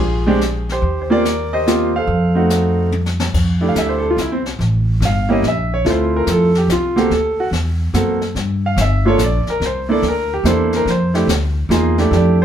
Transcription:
Already playing: A#1 F4 G#4
0.27 G#3 C4 D4 G4
0.41 snare, hi-hat pedal
0.69 G4 C5, snare
0.82 D#2, brush sweep
1.02 C5
1.10 A#3 C4 F4 G4 A#4 D5
1.25 snare, hi-hat pedal
1.53 G4 C5 D#5
1.67 A#3 C4 F4 G4, snare, hi-hat pedal
1.96 A4 C5 F5
2.07 F2, brush sweep
2.35 A3 C4 D#4 F#4
2.50 snare, hi-hat pedal
2.92 high tom
3.06 snare
3.20 snare
3.34 F2, brush sweep, kick, snare, crash
3.61 A3 D4 E4 G4
3.69 F5
3.75 D2 E5, snare, hi-hat pedal
3.89 C5
3.98 A4
4.10 F4
4.17 C2, snare, hi-hat pedal
4.21 E4
4.32 C4
4.46 snare
4.59 A1, brush sweep, snare
5.00 G1, snare, hi-hat pedal
5.05 F5
5.29 A#3 C#4 E4 G4 D#5
5.42 A#1, snare
5.48 E5
5.74 C#5
5.85 D2 A3 C4 E4 F4, brush sweep, snare
5.90 C5
6.16 A#4
6.27 F2, snare, hi-hat pedal
6.32 A4
6.55 G4, snare
6.68 C2 F4, snare, hi-hat pedal
6.96 A#3 C4 F#4 G4 A4, snare
7.10 D2 A4, brush sweep, snare
7.40 F#4
7.51 E2, snare
7.93 F#2 A#3 C4 F#4 A4, snare, hi-hat pedal
8.21 snare
8.35 G2, brush sweep, snare
8.66 F5
8.76 G1, snare, hi-hat pedal
8.81 E5
9.05 A#3 D4 F4 A4 C#5
9.18 A#1, snare, hi-hat pedal
9.24 D5
9.47 A#4, snare
9.60 C2, brush sweep, snare
9.66 C5
9.89 A#3 D4 E4 A4 D5
10.02 D2, snare
10.08 A#4
10.34 G4
10.44 E2 A#3 D4 E4 C5, snare, hi-hat pedal
10.49 A4
10.73 A#4, snare
10.86 F2, brush sweep, snare
10.91 C5
11.14 A3 D4 E4 G4, snare
11.27 D2, snare, hi-hat pedal
11.69 E2 A#3 D#4 F4 G#4, snare, hi-hat pedal
11.98 A3 D4 E4 G4, snare
12.11 F2 A3 D4 E4 G4, brush sweep, snare
12.16 D5

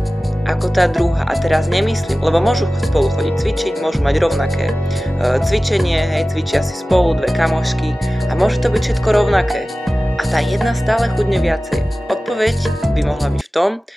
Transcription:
Already playing: G#1 D#3 F#3 G#3 D#4 F#4 B4
0.05 B2, shaker
0.24 G#1 B2, shaker
0.61 B3, shaker
0.80 B3, shaker
0.95 F#1 F#3 A#4 E5, kick, shaker
1.33 F#1 C#3 E5, shaker
1.53 A#2, shaker
1.63 shaker
1.72 C#3, cross-stick, shaker
1.81 shaker
1.91 E3
2.09 F#1 F#3, shaker
2.28 E3
2.45 A#2 C#5, shaker
2.65 E3
2.83 C#3, kick, cross-stick, shaker
3.02 E3, shaker
3.19 F#3 A#4, shaker
3.39 kick
3.57 C#3 A#4, shaker
3.76 A#2, shaker
3.94 F#1 C#3, kick, shaker
4.12 E3
4.30 F#1 F#3 C#5, shaker
4.50 E3, shaker
4.68 A#2, cross-stick, shaker
4.86 E3
4.96 shaker
5.05 F#1 C#3
5.24 E3, shaker
5.41 F#3 E5, kick, shaker
5.79 C#3, kick, cross-stick, shaker
5.98 A#2, shaker
6.15 C#3 E5, shaker
6.36 E3
6.53 F#1 F#3 E5, shaker
6.72 E3
6.91 B1 A#2 D#5 A#5, kick, shaker
7.10 D#3
7.27 B1 B2 D#5, shaker
7.46 D#3, shaker
7.65 F#3, shaker
8.01 B1 B2, shaker
8.20 A#2, shaker
8.39 B2 B4, shaker
8.59 D#3
8.76 F#3, kick, cross-stick, shaker
8.94 D#3, shaker
9.13 A#2 A#4, shaker
9.32 D#3, kick
9.50 B2 F#5, shaker
9.69 D#3, shaker
9.87 B1 F#3 D#5, kick, shaker
10.24 B1 B2, shaker
10.29 shaker
10.33 shaker
10.38 shaker
10.42 A#2, shaker
10.47 shaker
10.52 shaker
10.56 shaker
10.61 B2 F#5, cross-stick, shaker
10.81 D#3
10.98 B1 F#3, shaker
11.17 D#3, shaker
11.35 D#2 A#2 D#5, kick, shaker
11.55 D#3
11.73 F#1 A#2, kick, cross-stick, shaker
11.91 D#3, shaker
12.10 A#2, cross-stick, shaker
12.28 A#2, cross-stick
12.47 F#1 A#3, shaker
12.52 shaker
12.56 shaker
12.61 shaker
12.65 D#4, cross-stick, shaker
12.70 shaker
12.75 shaker
12.79 E5, shaker
12.84 C#2 B2 C#3 C#4 E4 B4, kick, closed hi-hat, shaker
13.02 E3, closed hi-hat
13.20 C#2 C#3, shaker

